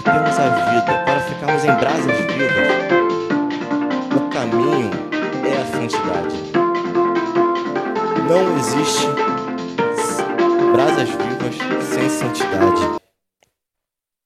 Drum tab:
HH |x-xxx-xxx-xxx-xx|x-xxx-xxx-xxx-xx|x-xxx-xxx-xxx-xx|x-xxx-xxx-xxx-xx|
SD |--r--r----r-----|-rr---r---r-----|--r---r---r-----|--r---r---r-----|
BD |o---o---o---o---|o---o---o---o---|o---o---o---o---|o---o---o---o---|

HH |x-xxx-xxx-xxx-xx|x-xxx-xxx-xxx-xx|x-xxx-xxx-xxx-xx|x-xxx-xxx-xxx-xx|
SD |--r---r---r-----|--r---r-r-r-----|--r---r---r-----|--r---r---r-----|
BD |o---o---o---o---|o---o---o---o---|o---o---o---o---|o---o---o---o---|